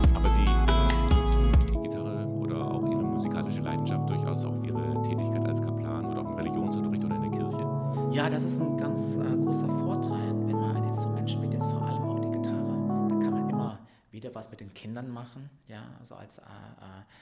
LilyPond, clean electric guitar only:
\new Staff \with { instrumentName = "Clean electric guitar" } { \time 4/4 \key e \mixolydian \tempo 4 = 140 r8 a'8 fis'8 e'4 gis'4. | e'2 fis'8 e'8 fis'8 gis'8 | r8 a'8 fis'8 gis'8 r4 a'8 a'8 | e'2 fis'8 e'8 fis'8 gis'8 |
r8 a'8 fis'8 e'4 gis'4. | e'2 fis'8 e'8 fis'8 gis'8 | r8 a'8 fis'8 gis'8 r4 a'8 a'8 | e'2 fis'8 e'8 fis'8 gis'8 | }